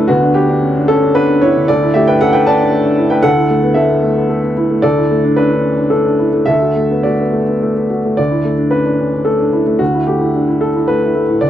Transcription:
0.00 0.09 D2 medium
0.00 0.12 A3 medium
0.00 0.12 C#4 soft
0.00 0.12 D4 medium
0.00 0.11 E4 soft
0.00 0.12 A4 medium
0.00 0.12 B4 loud
0.00 0.11 D5 medium
0.08 1.64 D2 medium
0.08 0.34 B3 medium
0.08 0.35 F#4 medium
0.23 0.44 D4 soft
0.34 0.85 B3 medium
0.34 0.89 G4 medium
0.49 0.71 D4 medium
0.63 0.76 C#4 soft
0.77 0.98 D4 medium
0.88 1.14 C#4 medium
0.88 1.15 A4 medium
1.02 1.14 D4 medium
1.15 1.37 B3 medium
1.15 1.28 D4 medium
1.15 1.42 B4 loud
1.29 1.50 D4 soft
1.41 1.63 B3 soft
1.41 1.67 E4 medium
1.41 1.68 C#5 medium
1.56 1.69 D3 soft
1.68 3.21 D2 medium
1.68 1.93 A4 medium
1.68 1.94 D5 medium
1.83 2.03 E4 soft
1.94 2.16 A3 soft
1.94 2.07 G4 medium
1.94 2.07 E5 medium
2.08 2.29 D4 medium
2.08 2.20 B4 medium
2.08 2.21 G5 medium
2.21 2.34 C#4 soft
2.21 2.33 A4 medium
2.21 2.34 F#5 loud
2.33 2.55 D4 soft
2.33 2.46 B4 medium
2.33 2.46 G5 medium
2.47 2.60 C#4 soft
2.47 3.08 D5 medium
2.47 3.12 A5 medium
2.61 2.81 D4 soft
2.73 2.93 A3 soft
2.85 3.06 D4 soft
2.98 3.19 E4 soft
3.10 3.24 A3 soft
3.10 3.23 B4 medium
3.10 3.24 G5 medium
3.22 4.80 D2 medium
3.22 3.73 A4 medium
3.22 3.76 F#5 loud
3.37 3.58 E4 soft
3.50 3.72 A3 soft
3.63 3.85 B3 medium
3.74 3.90 A3 soft
3.74 4.26 A4 medium
3.74 4.29 E5 medium
3.89 4.11 B3 soft
4.03 4.17 A3 soft
4.17 4.38 B3 soft
4.29 4.51 A3 soft
4.43 4.65 B3 soft
4.57 4.79 E4 soft
4.71 4.84 A3 soft
4.82 6.44 D2 medium
4.82 5.34 A4 medium
4.82 5.37 D5 medium
4.98 5.19 E4 soft
5.11 5.33 A3 soft
5.25 5.36 D4 soft
5.36 5.51 C#4 soft
5.36 5.51 D4 medium
5.36 5.91 B4 medium
5.52 5.73 D4 soft
5.64 5.78 C#4 soft
5.77 5.90 D4 soft
5.90 6.14 A3 soft
5.90 6.05 D4 soft
5.90 6.45 A4 medium
6.06 6.29 D4 soft
6.19 6.42 E4 soft
6.33 6.48 A3 soft
6.46 8.14 D2 soft
6.46 7.01 A4 medium
6.46 7.04 E5 medium
6.62 6.85 F#4 soft
6.76 6.99 A3 soft
6.91 7.14 B3 soft
7.03 7.19 A3 soft
7.03 7.86 F#4 soft
7.03 7.90 D5 medium
7.20 7.42 B3 soft
7.33 7.48 A3 soft
7.49 7.71 B3 soft
7.62 7.85 A3 soft
7.76 7.99 B3 soft
7.90 8.13 F#4 soft
8.05 8.19 A3 soft
8.17 9.77 D2 soft
8.17 8.72 D5 medium
8.31 8.54 E4 soft
8.45 8.67 A3 soft
8.58 8.80 D4 soft
8.71 8.86 C#4 soft
8.71 9.26 B4 medium
8.85 9.08 D4 soft
8.98 9.13 C#4 soft
9.13 9.35 D4 soft
9.25 9.48 A3 soft
9.25 9.80 A4 medium
9.40 9.62 D4 soft
9.53 9.75 E4 soft
9.67 9.81 A3 soft
9.79 11.36 D2 soft
9.79 10.06 F#4 medium
9.95 10.16 E4 soft
10.07 10.29 A3 soft
10.07 10.60 G4 medium
10.21 10.42 E4 soft
10.35 10.48 D4 soft
10.49 10.69 E4 soft
10.61 10.75 D4 soft
10.61 10.88 A4 medium
10.76 10.96 E4 soft
10.88 11.10 A3 soft
10.88 11.41 B4 medium
11.03 11.23 E4 soft
11.15 11.36 A3 soft
11.29 11.41 A2 soft
11.41 11.50 D2 soft
11.41 11.50 D5 medium

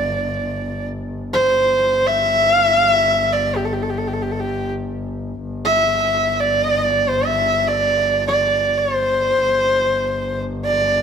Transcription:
0.00 1.46 G1 medium
0.00 0.88 D5 medium
1.34 2.08 C5 medium
1.47 5.42 G1 medium
2.07 2.52 E5 loud
2.52 2.65 F5 loud
2.65 2.78 E5 loud
2.78 2.90 F5 loud
2.90 3.34 E5 loud
3.33 3.58 D5 medium
3.56 3.66 G4 medium
3.65 3.75 A4 medium
3.73 3.84 G4 medium
3.82 3.91 A4 medium
3.90 3.99 G4 medium
3.98 4.09 A4 medium
4.07 4.15 G4 medium
4.13 4.24 A4 medium
4.22 4.33 G4 medium
4.32 4.42 A4 medium
4.40 4.71 G4 medium
5.43 9.42 G1 medium
5.65 6.41 E5 medium
6.40 7.11 D5 medium
7.09 7.27 C5 medium
7.25 7.69 E5 medium
7.67 8.26 D5 medium
8.27 8.80 D5 medium
8.78 10.42 C5 medium
9.42 11.02 G1 medium
10.65 11.02 D5 medium

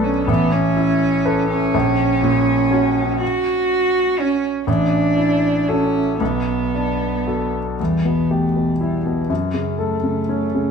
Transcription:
0.00 0.24 B1 medium
0.00 0.27 C#4 medium
0.00 0.30 D4 soft
0.00 0.24 A4 soft
0.00 0.24 B4 soft
0.28 1.70 A1 medium
0.28 0.54 B3 medium
0.52 1.49 C#4 medium
0.77 1.55 E4 soft
1.25 1.70 A4 soft
1.25 1.70 B4 medium
1.50 3.18 C#4 medium
1.74 3.17 A#1 medium
2.22 3.01 A#2 soft
2.71 4.63 C#4 soft
2.71 4.63 F#4 soft
2.71 4.64 C#5 medium
3.21 4.21 F#4 medium
4.20 4.44 C#4 medium
4.67 6.16 A1 medium
4.67 5.70 D4 medium
5.17 5.99 E4 soft
5.68 6.20 C#4 medium
5.68 6.16 F#4 soft
5.68 6.16 A4 soft
6.20 7.75 B1 medium
6.20 7.51 B3 medium
6.75 7.59 D4 soft
7.27 7.75 F#4 soft
7.27 7.76 A4 soft
7.79 9.26 E2 soft
7.79 8.07 G3 soft
8.05 8.45 B2 soft
8.05 8.32 B3 soft
8.30 8.80 A3 soft
8.30 8.71 G4 soft
8.56 8.95 B2 soft
8.80 9.07 G3 soft
8.80 9.20 E4 soft
9.05 9.30 B2 soft
9.05 9.81 F#3 soft
9.29 10.71 F#2 soft
9.54 9.94 C#3 soft
9.78 10.04 A3 soft
9.78 10.19 A4 soft
10.04 10.44 C#3 soft
10.04 10.71 A3 soft
10.29 10.69 C#4 soft
10.55 10.71 C#3 soft

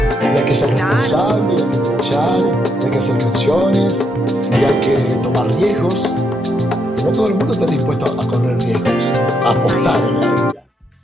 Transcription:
0.00 0.18 F3 medium
0.00 0.18 A3 medium
0.00 0.19 C4 medium
0.00 0.21 G4 loud
0.00 0.95 G4 loud
0.00 0.19 A4 medium
0.00 2.15 A4 loud
0.00 0.31 C5 loud
0.00 1.35 F5 medium
0.00 0.18 G5 medium
0.10 open hi-hat medium
0.10 high bongo medium
0.10 shaker soft
0.20 4.51 C3 medium
0.20 4.50 G3 medium
0.20 4.52 A#3 medium
0.20 8.83 C4 medium
0.20 4.50 D4 medium
0.20 4.52 D4 medium
0.20 4.51 F4 medium
0.20 4.52 F4 medium
0.20 4.50 A#4 medium
0.20 high bongo soft
0.20 shaker soft
0.25 4.53 G4 medium
0.49 mid tom medium
0.49 shaker medium
0.64 high bongo medium
0.64 shaker soft
0.77 shaker soft
0.92 mid tom medium
0.92 high bongo soft
1.04 shaker medium
1.19 shaker soft
1.30 mid tom medium
1.30 high bongo medium
1.30 shaker soft
1.57 high bongo soft
1.57 shaker medium
1.72 mid tom medium
1.72 shaker soft
1.84 shaker soft
1.99 high bongo medium
2.11 mid tom medium
2.11 shaker medium
2.26 high bongo soft
2.26 shaker soft
2.39 shaker soft
2.53 mid tom medium
2.65 high bongo medium
2.65 shaker medium
2.81 shaker soft
2.92 mid tom medium
2.92 high bongo soft
2.92 shaker soft
3.20 shaker medium
3.34 mid tom medium
3.34 high bongo medium
3.34 shaker soft
3.47 shaker soft
3.61 high bongo soft
3.73 mid tom medium
3.73 shaker medium
3.89 shaker soft
4.00 high bongo medium
4.00 shaker soft
4.15 mid tom medium
4.27 high bongo soft
4.27 shaker medium
4.43 shaker soft
4.52 8.83 F2 medium
4.52 10.53 F3 medium
4.52 8.84 A3 medium
4.52 8.83 A3 medium
4.52 6.68 E4 medium
4.52 8.85 E4 medium
4.52 8.82 G4 medium
4.52 mid tom medium
4.52 shaker soft
4.57 8.85 G4 medium
4.69 high bongo medium
4.83 shaker medium
4.95 mid tom medium
4.95 high bongo soft
4.95 shaker soft
5.10 shaker soft
5.35 mid tom medium
5.35 high bongo medium
5.35 shaker medium
5.52 shaker soft
5.63 high bongo soft
5.63 shaker soft
5.78 mid tom medium
5.90 shaker medium
6.05 high bongo medium
6.05 shaker soft
6.17 mid tom medium
6.17 shaker soft
6.32 high bongo soft
6.44 shaker medium
6.59 mid tom medium
6.59 shaker soft
6.71 high bongo medium
6.71 shaker soft
6.98 mid tom medium
6.98 high bongo soft
6.98 shaker medium
7.14 shaker soft
7.26 shaker soft
7.40 mid tom medium
7.40 high bongo medium
7.53 shaker medium
7.68 high bongo soft
7.68 shaker soft
7.79 mid tom medium
7.79 shaker soft
8.06 high bongo medium
8.06 shaker medium
8.21 mid tom medium
8.21 shaker soft
8.33 high bongo soft
8.33 shaker soft
8.60 mid tom medium
8.60 shaker medium
8.75 high bongo medium
8.75 shaker soft
8.85 10.53 C3 medium
8.85 10.53 A#3 medium
8.85 10.53 C4 medium
8.85 10.53 D4 medium
8.85 10.53 F4 medium
8.85 10.53 G4 medium
8.85 9.41 G4 medium
8.85 high bongo soft
8.85 shaker soft
8.89 10.53 G4 medium
9.14 10.53 C5 medium
9.14 mid tom medium
9.14 shaker medium
9.28 high bongo medium
9.28 shaker soft
9.41 10.49 G4 medium
9.41 shaker soft
9.56 mid tom medium
9.56 high bongo soft
9.68 10.22 F4 medium
9.68 shaker medium
9.83 shaker soft
9.94 10.53 D4 medium
9.94 mid tom medium
9.94 high bongo medium
9.94 shaker soft
10.22 10.53 F4 medium
10.22 high bongo soft
10.22 shaker medium
10.37 mid tom medium
10.37 shaker soft
10.50 shaker soft

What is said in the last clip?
Y hay que ser Claro. responsable, y hay que ensayar, y hay que hacer canciones, y hay que tomar riesgos, que no todo el mundo está dispuesto a correr riesgos, a apostar en la vida.